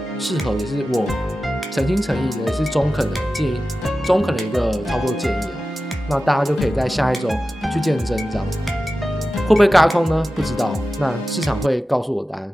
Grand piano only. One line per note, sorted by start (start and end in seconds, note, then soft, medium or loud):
0.00 0.70 D#5 medium
1.08 1.44 C5 medium
1.43 2.50 F5 medium
2.47 3.18 D#5 medium
3.16 3.87 C5 medium
3.85 4.56 C#5 loud
4.54 4.62 D#5 medium
4.89 5.24 G#5 loud
5.24 6.23 F5 loud
7.29 7.61 G#5 medium
7.64 8.70 G5 loud
8.67 9.03 F5 medium
9.02 9.34 D#5 medium
9.37 10.36 C5 medium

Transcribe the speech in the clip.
适合，也是我诚心诚意的，也是中肯的建议，中肯的一个操作建议啊。那大家就可以在下一周去见真章，会不会嘎空呢？不知道，那市场会告诉我答案。